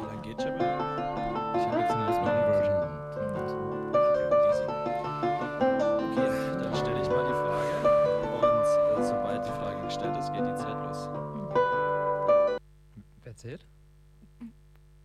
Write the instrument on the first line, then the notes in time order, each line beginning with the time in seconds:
steel-string acoustic guitar
0.02 D2
0.38 C4
0.59 D3 F4
0.79 A4
0.98 F4
1.16 A2 F4
1.35 A4
1.54 F4
1.70 D3 F4
1.90 A4
2.08 F4
2.25 D2 D4
2.60 D3
2.82 D3
3.16 C5
3.35 A2 F#4
3.72 D4
3.93 D3 D5
4.14 C5
4.31 D5
4.49 D2 C5
4.68 A4
4.86 F4
5.04 D3 A4
5.23 F4
5.39 D3 D4
5.60 A2 C4
5.79 D4
5.99 C4
6.16 D3 C4
6.72 D2 D4 F#4
7.10 B4
7.28 D3
7.83 A2 D5
8.05 B4
8.18 D4
8.23 A4
8.39 D3 D5
8.96 G2 B3 F4
9.29 B3
9.48 D3
9.83 F4
10.02 D3 F4
10.38 B3
10.59 D3
11.14 D2
11.51 G3
11.55 B4
11.72 D3
12.27 D2 D5
12.47 B4